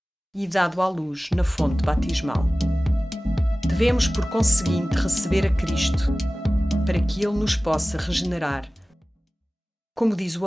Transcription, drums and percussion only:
1.32 kick
1.58 closed hi-hat
1.71 high tom
1.84 kick
2.09 closed hi-hat
2.35 kick
2.61 closed hi-hat, high tom
2.86 kick
3.12 closed hi-hat, high tom
3.38 kick
3.63 closed hi-hat
3.76 high tom
3.89 kick
4.15 closed hi-hat
4.40 kick
4.66 closed hi-hat
4.91 kick, high tom
5.17 closed hi-hat, high tom
5.43 kick
5.68 closed hi-hat
5.81 high tom
5.94 kick
6.20 closed hi-hat
6.45 kick
6.71 closed hi-hat, high tom
6.97 kick
7.22 closed hi-hat, high tom
7.48 kick
7.73 closed hi-hat
7.87 high tom
7.99 kick
8.25 closed hi-hat
8.50 kick
8.76 closed hi-hat
9.02 kick, high tom
9.27 closed hi-hat, high tom

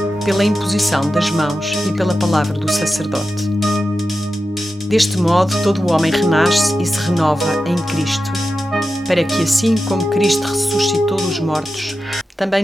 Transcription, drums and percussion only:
0.21 closed hi-hat
0.32 open hi-hat
0.45 closed hi-hat
0.55 closed hi-hat
0.79 open hi-hat
0.92 closed hi-hat
1.03 closed hi-hat
1.26 open hi-hat
1.39 closed hi-hat
1.50 closed hi-hat
1.73 open hi-hat
1.87 closed hi-hat
2.10 closed hi-hat
2.21 open hi-hat
2.34 closed hi-hat
2.44 closed hi-hat
2.68 open hi-hat
2.81 closed hi-hat
2.91 closed hi-hat
3.15 open hi-hat
3.28 closed hi-hat
3.39 closed hi-hat
3.62 open hi-hat
3.76 closed hi-hat
3.99 closed hi-hat
4.10 open hi-hat
4.23 closed hi-hat
4.33 closed hi-hat
4.57 open hi-hat
4.70 closed hi-hat
4.80 closed hi-hat
5.04 open hi-hat
5.17 closed hi-hat
5.28 closed hi-hat
5.51 open hi-hat
5.65 closed hi-hat
5.88 closed hi-hat
5.99 open hi-hat
6.12 closed hi-hat
6.22 closed hi-hat
6.46 open hi-hat
6.59 closed hi-hat
6.69 closed hi-hat
6.93 open hi-hat
7.06 closed hi-hat
7.17 closed hi-hat
7.40 open hi-hat
7.54 closed hi-hat
7.77 closed hi-hat
7.88 open hi-hat
8.01 closed hi-hat
8.11 closed hi-hat
8.35 open hi-hat
8.48 closed hi-hat
8.58 closed hi-hat
8.82 open hi-hat
8.95 closed hi-hat
9.06 closed hi-hat
9.29 open hi-hat
9.43 closed hi-hat
9.66 closed hi-hat
9.77 open hi-hat
9.90 closed hi-hat
10.00 closed hi-hat
10.24 open hi-hat
10.37 closed hi-hat
10.47 closed hi-hat
10.71 open hi-hat
10.84 closed hi-hat
10.95 closed hi-hat
11.18 open hi-hat
11.32 closed hi-hat
11.55 closed hi-hat
11.66 open hi-hat
11.79 closed hi-hat
11.89 closed hi-hat
12.13 open hi-hat

